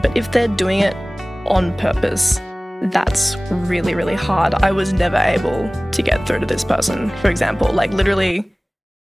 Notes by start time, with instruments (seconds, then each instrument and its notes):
Already playing: clean electric guitar F#4, analog synth pad F#5
0.03 fingered electric bass F#1, steel-string acoustic guitar F#2 E3 A3 D4 E4 F#4, upright piano F#3 D4 E4 A4, analog synth pad A4 E5 D6, kick, closed hi-hat
0.40 steel-string acoustic guitar A3 D4 E4 F#4, closed hi-hat
0.62 snare
0.78 steel-string acoustic guitar F#2 E3 A3 D4 E4 F#4, upright piano F#3 D4 E4 F#4, clean electric guitar E4, snare, closed hi-hat
1.18 fingered electric bass A1, clean electric guitar F#4, closed hi-hat
1.54 fingered electric bass F#1, upright piano F#3 D4 E4 A4, steel-string acoustic guitar A3 D4 E4 F#4, kick, closed hi-hat
1.92 steel-string acoustic guitar A3 D4 E4 F#4, kick, closed hi-hat
1.96 clean electric guitar F#3 F#4
2.32 kick, crash
2.36 clean electric guitar F#3 F#4
3.07 fingered electric bass G1, upright piano G2 D3 G3 B3 D4 B4 F#5, steel-string acoustic guitar G3 B3 D4 G4, analog synth pad B4 D5 F#5 D6, kick, crash, shaker
3.11 clean electric guitar G3 G4
3.28 shaker
3.46 steel-string acoustic guitar D4 G4, closed hi-hat
3.64 closed hi-hat, shaker
3.82 upright piano G3 B3 D4 F#4 B4, clean electric guitar A3, steel-string acoustic guitar B3 D4 F#4 G4, snare, closed hi-hat, shaker
3.87 clean electric guitar A4
4.02 shaker
4.07 clean electric guitar B3 B4
4.21 fingered electric bass D2, steel-string acoustic guitar D4 G4, closed hi-hat, shaker
4.40 shaker
4.58 upright piano G3 B3 D4 A4 F#5, clean electric guitar B3, kick, closed hi-hat, shaker
4.63 clean electric guitar B4
4.79 shaker
4.97 fingered electric bass G1, kick, closed hi-hat, shaker
5.02 clean electric guitar G3 G4
5.17 shaker
5.35 upright piano G3 B3 D4 A4 F#5, clean electric guitar G3, steel-string acoustic guitar B3 D4 G4, snare, closed hi-hat, shaker
5.39 clean electric guitar G4
5.53 shaker
5.74 fingered electric bass E1, steel-string acoustic guitar D4 G4, closed hi-hat, shaker
5.93 shaker
6.10 fingered electric bass F#1, steel-string acoustic guitar F#2 E3 F#3 D4 F#4 A4, upright piano F#3 A3 D4 E4 A4, analog synth pad A4 E5 D6, kick, closed hi-hat, shaker
6.15 clean electric guitar A3 A4
6.31 shaker
6.48 steel-string acoustic guitar E3 D4 F#4 A4, closed hi-hat
6.68 snare, shaker
6.86 steel-string acoustic guitar E3 D4 F#4 A4, upright piano F#3 A3 D4 E4 A4, snare, closed hi-hat, shaker
6.90 clean electric guitar A3 A4
7.05 clean electric guitar C4 C5, shaker
7.24 fingered electric bass A1, steel-string acoustic guitar E3 D4 F#4 A4, kick, closed hi-hat, shaker
7.44 shaker
7.62 upright piano F#3 A3 D4 E4 C5, clean electric guitar D4, kick, closed hi-hat, shaker
7.67 clean electric guitar D5
7.83 shaker
8.01 fingered electric bass F#1, clean electric guitar F#3 F#4, kick, closed hi-hat, shaker
8.20 shaker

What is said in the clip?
But if they're doing it on purpose, that's really, really hard. I was never able to get through to this person. For example, like literally